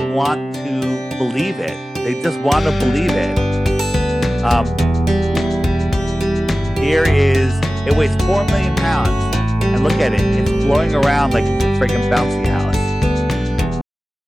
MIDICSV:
0, 0, Header, 1, 4, 480
1, 0, Start_track
1, 0, Tempo, 567644
1, 211, Time_signature, 4, 2, 24, 8
1, 11681, End_track
2, 0, Start_track
2, 0, Title_t, "Steel-string acoustic guitar"
2, 0, Program_c, 0, 25
2, 0, Note_on_c, 0, 48, 59
2, 0, Note_on_c, 0, 55, 65
2, 0, Note_on_c, 0, 62, 49
2, 203, Note_off_c, 0, 48, 0
2, 214, Note_on_c, 0, 48, 63
2, 239, Note_off_c, 0, 62, 0
2, 457, Note_on_c, 0, 62, 50
2, 693, Note_on_c, 0, 67, 51
2, 934, Note_off_c, 0, 62, 0
2, 938, Note_on_c, 0, 62, 48
2, 1178, Note_on_c, 0, 60, 47
2, 1250, Note_off_c, 0, 55, 0
2, 1416, Note_off_c, 0, 62, 0
2, 1419, Note_on_c, 0, 62, 49
2, 1648, Note_off_c, 0, 67, 0
2, 1651, Note_on_c, 0, 67, 53
2, 1881, Note_off_c, 0, 60, 0
2, 1891, Note_on_c, 0, 60, 45
2, 2127, Note_on_c, 0, 55, 75
2, 2134, Note_off_c, 0, 48, 0
2, 2180, Note_off_c, 0, 60, 0
2, 2184, Note_off_c, 0, 62, 0
2, 2370, Note_on_c, 0, 59, 60
2, 2608, Note_on_c, 0, 62, 56
2, 2841, Note_off_c, 0, 59, 0
2, 2844, Note_on_c, 0, 59, 57
2, 3090, Note_off_c, 0, 67, 0
2, 3093, Note_on_c, 0, 67, 67
2, 3206, Note_off_c, 0, 67, 0
2, 3206, Note_on_c, 0, 69, 53
2, 3328, Note_off_c, 0, 59, 0
2, 3331, Note_on_c, 0, 59, 55
2, 3563, Note_off_c, 0, 62, 0
2, 3573, Note_on_c, 0, 62, 59
2, 3812, Note_on_c, 0, 40, 68
2, 3858, Note_off_c, 0, 69, 0
2, 3861, Note_off_c, 0, 62, 0
2, 4036, Note_off_c, 0, 40, 0
2, 4046, Note_on_c, 0, 40, 76
2, 4284, Note_off_c, 0, 59, 0
2, 4288, Note_off_c, 0, 55, 0
2, 4288, Note_on_c, 0, 55, 60
2, 4525, Note_on_c, 0, 64, 58
2, 4758, Note_off_c, 0, 55, 0
2, 4768, Note_on_c, 0, 55, 58
2, 5011, Note_on_c, 0, 67, 64
2, 5237, Note_off_c, 0, 55, 0
2, 5247, Note_on_c, 0, 55, 59
2, 5473, Note_off_c, 0, 64, 0
2, 5483, Note_on_c, 0, 64, 61
2, 5709, Note_off_c, 0, 67, 0
2, 5719, Note_on_c, 0, 67, 63
2, 5959, Note_off_c, 0, 40, 0
2, 5962, Note_on_c, 0, 42, 80
2, 6014, Note_off_c, 0, 67, 0
2, 6016, Note_off_c, 0, 64, 0
2, 6018, Note_off_c, 0, 55, 0
2, 6212, Note_on_c, 0, 57, 60
2, 6456, Note_on_c, 0, 61, 58
2, 6684, Note_off_c, 0, 57, 0
2, 6688, Note_on_c, 0, 57, 58
2, 6929, Note_on_c, 0, 66, 65
2, 7170, Note_off_c, 0, 57, 0
2, 7173, Note_on_c, 0, 57, 55
2, 7405, Note_off_c, 0, 61, 0
2, 7416, Note_on_c, 0, 61, 62
2, 7645, Note_off_c, 0, 66, 0
2, 7655, Note_on_c, 0, 66, 61
2, 7886, Note_on_c, 0, 45, 79
2, 7888, Note_off_c, 0, 42, 0
2, 7942, Note_off_c, 0, 61, 0
2, 7942, Note_off_c, 0, 66, 0
2, 8124, Note_off_c, 0, 57, 0
2, 8127, Note_on_c, 0, 55, 60
2, 8367, Note_on_c, 0, 60, 55
2, 8612, Note_off_c, 0, 55, 0
2, 8615, Note_on_c, 0, 55, 54
2, 8849, Note_on_c, 0, 67, 62
2, 9086, Note_off_c, 0, 55, 0
2, 9090, Note_on_c, 0, 55, 53
2, 9318, Note_off_c, 0, 60, 0
2, 9328, Note_on_c, 0, 60, 59
2, 9563, Note_off_c, 0, 67, 0
2, 9566, Note_on_c, 0, 67, 58
2, 9809, Note_off_c, 0, 45, 0
2, 9813, Note_off_c, 0, 55, 0
2, 9813, Note_on_c, 0, 55, 73
2, 9858, Note_off_c, 0, 60, 0
2, 10053, Note_on_c, 0, 59, 62
2, 10294, Note_on_c, 0, 62, 53
2, 10530, Note_off_c, 0, 59, 0
2, 10533, Note_on_c, 0, 59, 56
2, 10769, Note_off_c, 0, 67, 0
2, 10773, Note_on_c, 0, 69, 63
2, 11012, Note_off_c, 0, 59, 0
2, 11016, Note_on_c, 0, 59, 52
2, 11244, Note_off_c, 0, 62, 0
2, 11254, Note_on_c, 0, 62, 62
2, 11493, Note_on_c, 0, 40, 73
2, 11539, Note_off_c, 0, 69, 0
2, 11540, Note_off_c, 0, 62, 0
2, 11681, Note_off_c, 0, 40, 0
2, 11681, Note_off_c, 0, 55, 0
2, 11681, Note_off_c, 0, 59, 0
2, 11681, End_track
3, 0, Start_track
3, 0, Title_t, "Fingered electric bass"
3, 0, Program_c, 1, 33
3, 2131, Note_on_c, 1, 31, 89
3, 2819, Note_off_c, 1, 31, 0
3, 2849, Note_on_c, 1, 31, 86
3, 3298, Note_off_c, 1, 31, 0
3, 3337, Note_on_c, 1, 38, 78
3, 3557, Note_off_c, 1, 38, 0
3, 3576, Note_on_c, 1, 35, 85
3, 3796, Note_off_c, 1, 35, 0
3, 3815, Note_on_c, 1, 28, 84
3, 4035, Note_off_c, 1, 28, 0
3, 4057, Note_on_c, 1, 28, 95
3, 4741, Note_off_c, 1, 28, 0
3, 4769, Note_on_c, 1, 28, 103
3, 4992, Note_off_c, 1, 28, 0
3, 5011, Note_on_c, 1, 28, 92
3, 5459, Note_off_c, 1, 28, 0
3, 5486, Note_on_c, 1, 31, 86
3, 5710, Note_off_c, 1, 31, 0
3, 5725, Note_on_c, 1, 28, 81
3, 5950, Note_off_c, 1, 28, 0
3, 5965, Note_on_c, 1, 30, 103
3, 6655, Note_off_c, 1, 30, 0
3, 6688, Note_on_c, 1, 30, 104
3, 7137, Note_off_c, 1, 30, 0
3, 7176, Note_on_c, 1, 37, 87
3, 7395, Note_off_c, 1, 37, 0
3, 7411, Note_on_c, 1, 35, 97
3, 7633, Note_off_c, 1, 35, 0
3, 7651, Note_on_c, 1, 31, 85
3, 7873, Note_off_c, 1, 31, 0
3, 7890, Note_on_c, 1, 33, 98
3, 8577, Note_off_c, 1, 33, 0
3, 8607, Note_on_c, 1, 33, 86
3, 8831, Note_off_c, 1, 33, 0
3, 8848, Note_on_c, 1, 33, 93
3, 9296, Note_off_c, 1, 33, 0
3, 9328, Note_on_c, 1, 33, 87
3, 9551, Note_off_c, 1, 33, 0
3, 9568, Note_on_c, 1, 30, 80
3, 9790, Note_off_c, 1, 30, 0
3, 9805, Note_on_c, 1, 31, 90
3, 10494, Note_off_c, 1, 31, 0
3, 10521, Note_on_c, 1, 31, 95
3, 10971, Note_off_c, 1, 31, 0
3, 11009, Note_on_c, 1, 38, 86
3, 11231, Note_off_c, 1, 38, 0
3, 11240, Note_on_c, 1, 35, 85
3, 11465, Note_off_c, 1, 35, 0
3, 11488, Note_on_c, 1, 28, 90
3, 11681, Note_off_c, 1, 28, 0
3, 11681, End_track
4, 0, Start_track
4, 0, Title_t, "Drums"
4, 2131, Note_on_c, 9, 49, 88
4, 2131, Note_on_c, 9, 82, 74
4, 2134, Note_on_c, 9, 36, 95
4, 2215, Note_off_c, 9, 49, 0
4, 2216, Note_off_c, 9, 82, 0
4, 2218, Note_off_c, 9, 36, 0
4, 2257, Note_on_c, 9, 82, 39
4, 2341, Note_off_c, 9, 82, 0
4, 2377, Note_on_c, 9, 82, 43
4, 2461, Note_off_c, 9, 82, 0
4, 2498, Note_on_c, 9, 82, 49
4, 2582, Note_off_c, 9, 82, 0
4, 2613, Note_on_c, 9, 82, 66
4, 2614, Note_on_c, 9, 38, 99
4, 2698, Note_off_c, 9, 82, 0
4, 2699, Note_off_c, 9, 38, 0
4, 2727, Note_on_c, 9, 82, 53
4, 2812, Note_off_c, 9, 82, 0
4, 2851, Note_on_c, 9, 36, 84
4, 2935, Note_off_c, 9, 36, 0
4, 2978, Note_on_c, 9, 82, 43
4, 3062, Note_off_c, 9, 82, 0
4, 3092, Note_on_c, 9, 36, 99
4, 3097, Note_on_c, 9, 82, 70
4, 3177, Note_off_c, 9, 36, 0
4, 3181, Note_off_c, 9, 82, 0
4, 3214, Note_on_c, 9, 82, 50
4, 3298, Note_off_c, 9, 82, 0
4, 3336, Note_on_c, 9, 36, 85
4, 3340, Note_on_c, 9, 82, 46
4, 3421, Note_off_c, 9, 36, 0
4, 3425, Note_off_c, 9, 82, 0
4, 3456, Note_on_c, 9, 82, 52
4, 3541, Note_off_c, 9, 82, 0
4, 3572, Note_on_c, 9, 38, 101
4, 3573, Note_on_c, 9, 82, 67
4, 3657, Note_off_c, 9, 38, 0
4, 3658, Note_off_c, 9, 82, 0
4, 3704, Note_on_c, 9, 82, 50
4, 3788, Note_off_c, 9, 82, 0
4, 3814, Note_on_c, 9, 36, 91
4, 3899, Note_off_c, 9, 36, 0
4, 3934, Note_on_c, 9, 82, 46
4, 4018, Note_off_c, 9, 82, 0
4, 4054, Note_on_c, 9, 82, 76
4, 4139, Note_off_c, 9, 82, 0
4, 4180, Note_on_c, 9, 82, 38
4, 4264, Note_off_c, 9, 82, 0
4, 4300, Note_on_c, 9, 82, 44
4, 4384, Note_off_c, 9, 82, 0
4, 4415, Note_on_c, 9, 82, 47
4, 4500, Note_off_c, 9, 82, 0
4, 4540, Note_on_c, 9, 82, 67
4, 4541, Note_on_c, 9, 38, 100
4, 4624, Note_off_c, 9, 82, 0
4, 4625, Note_off_c, 9, 38, 0
4, 4653, Note_on_c, 9, 82, 56
4, 4738, Note_off_c, 9, 82, 0
4, 4771, Note_on_c, 9, 36, 83
4, 4855, Note_off_c, 9, 36, 0
4, 4901, Note_on_c, 9, 82, 45
4, 4985, Note_off_c, 9, 82, 0
4, 5011, Note_on_c, 9, 36, 101
4, 5016, Note_on_c, 9, 82, 70
4, 5096, Note_off_c, 9, 36, 0
4, 5100, Note_off_c, 9, 82, 0
4, 5133, Note_on_c, 9, 82, 53
4, 5218, Note_off_c, 9, 82, 0
4, 5255, Note_on_c, 9, 82, 50
4, 5339, Note_off_c, 9, 82, 0
4, 5373, Note_on_c, 9, 82, 51
4, 5458, Note_off_c, 9, 82, 0
4, 5486, Note_on_c, 9, 38, 111
4, 5487, Note_on_c, 9, 82, 67
4, 5571, Note_off_c, 9, 38, 0
4, 5572, Note_off_c, 9, 82, 0
4, 5617, Note_on_c, 9, 82, 50
4, 5701, Note_off_c, 9, 82, 0
4, 5848, Note_on_c, 9, 82, 48
4, 5933, Note_off_c, 9, 82, 0
4, 5966, Note_on_c, 9, 82, 76
4, 5968, Note_on_c, 9, 36, 101
4, 6051, Note_off_c, 9, 82, 0
4, 6053, Note_off_c, 9, 36, 0
4, 6088, Note_on_c, 9, 82, 37
4, 6172, Note_off_c, 9, 82, 0
4, 6210, Note_on_c, 9, 82, 43
4, 6295, Note_off_c, 9, 82, 0
4, 6334, Note_on_c, 9, 82, 50
4, 6419, Note_off_c, 9, 82, 0
4, 6448, Note_on_c, 9, 82, 66
4, 6449, Note_on_c, 9, 38, 107
4, 6533, Note_off_c, 9, 82, 0
4, 6534, Note_off_c, 9, 38, 0
4, 6566, Note_on_c, 9, 82, 54
4, 6650, Note_off_c, 9, 82, 0
4, 6687, Note_on_c, 9, 36, 83
4, 6771, Note_off_c, 9, 36, 0
4, 6815, Note_on_c, 9, 82, 45
4, 6899, Note_off_c, 9, 82, 0
4, 6929, Note_on_c, 9, 36, 102
4, 6932, Note_on_c, 9, 82, 69
4, 7014, Note_off_c, 9, 36, 0
4, 7017, Note_off_c, 9, 82, 0
4, 7055, Note_on_c, 9, 82, 49
4, 7140, Note_off_c, 9, 82, 0
4, 7174, Note_on_c, 9, 36, 88
4, 7175, Note_on_c, 9, 82, 49
4, 7258, Note_off_c, 9, 36, 0
4, 7260, Note_off_c, 9, 82, 0
4, 7295, Note_on_c, 9, 82, 56
4, 7380, Note_off_c, 9, 82, 0
4, 7417, Note_on_c, 9, 38, 104
4, 7418, Note_on_c, 9, 82, 62
4, 7501, Note_off_c, 9, 38, 0
4, 7502, Note_off_c, 9, 82, 0
4, 7544, Note_on_c, 9, 82, 48
4, 7628, Note_off_c, 9, 82, 0
4, 7652, Note_on_c, 9, 36, 91
4, 7736, Note_off_c, 9, 36, 0
4, 7777, Note_on_c, 9, 82, 45
4, 7861, Note_off_c, 9, 82, 0
4, 7895, Note_on_c, 9, 82, 77
4, 7980, Note_off_c, 9, 82, 0
4, 8015, Note_on_c, 9, 82, 40
4, 8099, Note_off_c, 9, 82, 0
4, 8134, Note_on_c, 9, 82, 45
4, 8219, Note_off_c, 9, 82, 0
4, 8255, Note_on_c, 9, 82, 47
4, 8339, Note_off_c, 9, 82, 0
4, 8371, Note_on_c, 9, 82, 70
4, 8372, Note_on_c, 9, 38, 98
4, 8456, Note_off_c, 9, 82, 0
4, 8457, Note_off_c, 9, 38, 0
4, 8488, Note_on_c, 9, 82, 57
4, 8573, Note_off_c, 9, 82, 0
4, 8606, Note_on_c, 9, 82, 50
4, 8607, Note_on_c, 9, 36, 87
4, 8690, Note_off_c, 9, 82, 0
4, 8692, Note_off_c, 9, 36, 0
4, 8724, Note_on_c, 9, 38, 29
4, 8730, Note_on_c, 9, 82, 45
4, 8809, Note_off_c, 9, 38, 0
4, 8815, Note_off_c, 9, 82, 0
4, 8849, Note_on_c, 9, 36, 99
4, 8854, Note_on_c, 9, 82, 67
4, 8933, Note_off_c, 9, 36, 0
4, 8938, Note_off_c, 9, 82, 0
4, 8965, Note_on_c, 9, 82, 47
4, 9050, Note_off_c, 9, 82, 0
4, 9091, Note_on_c, 9, 36, 82
4, 9175, Note_off_c, 9, 36, 0
4, 9209, Note_on_c, 9, 82, 54
4, 9294, Note_off_c, 9, 82, 0
4, 9326, Note_on_c, 9, 38, 100
4, 9327, Note_on_c, 9, 82, 65
4, 9411, Note_off_c, 9, 38, 0
4, 9412, Note_off_c, 9, 82, 0
4, 9456, Note_on_c, 9, 82, 49
4, 9541, Note_off_c, 9, 82, 0
4, 9570, Note_on_c, 9, 82, 46
4, 9655, Note_off_c, 9, 82, 0
4, 9684, Note_on_c, 9, 82, 45
4, 9768, Note_off_c, 9, 82, 0
4, 9808, Note_on_c, 9, 36, 104
4, 9809, Note_on_c, 9, 82, 75
4, 9893, Note_off_c, 9, 36, 0
4, 9893, Note_off_c, 9, 82, 0
4, 9929, Note_on_c, 9, 82, 40
4, 10013, Note_off_c, 9, 82, 0
4, 10048, Note_on_c, 9, 82, 45
4, 10133, Note_off_c, 9, 82, 0
4, 10165, Note_on_c, 9, 82, 48
4, 10250, Note_off_c, 9, 82, 0
4, 10287, Note_on_c, 9, 82, 67
4, 10288, Note_on_c, 9, 38, 105
4, 10371, Note_off_c, 9, 82, 0
4, 10372, Note_off_c, 9, 38, 0
4, 10401, Note_on_c, 9, 82, 58
4, 10485, Note_off_c, 9, 82, 0
4, 10524, Note_on_c, 9, 36, 87
4, 10608, Note_off_c, 9, 36, 0
4, 10648, Note_on_c, 9, 82, 48
4, 10732, Note_off_c, 9, 82, 0
4, 10765, Note_on_c, 9, 36, 98
4, 10766, Note_on_c, 9, 82, 68
4, 10849, Note_off_c, 9, 36, 0
4, 10850, Note_off_c, 9, 82, 0
4, 10887, Note_on_c, 9, 82, 49
4, 10972, Note_off_c, 9, 82, 0
4, 11004, Note_on_c, 9, 82, 48
4, 11009, Note_on_c, 9, 36, 86
4, 11089, Note_off_c, 9, 82, 0
4, 11093, Note_off_c, 9, 36, 0
4, 11126, Note_on_c, 9, 82, 52
4, 11211, Note_off_c, 9, 82, 0
4, 11244, Note_on_c, 9, 38, 109
4, 11245, Note_on_c, 9, 82, 63
4, 11328, Note_off_c, 9, 38, 0
4, 11329, Note_off_c, 9, 82, 0
4, 11373, Note_on_c, 9, 82, 52
4, 11458, Note_off_c, 9, 82, 0
4, 11487, Note_on_c, 9, 36, 99
4, 11571, Note_off_c, 9, 36, 0
4, 11601, Note_on_c, 9, 82, 44
4, 11681, Note_off_c, 9, 82, 0
4, 11681, End_track
0, 0, End_of_file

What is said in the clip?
want to believe it. They just want to believe it. Um, here is it weighs four million pounds, and look at it. It's blowing around like it's a friggin' bouncy house.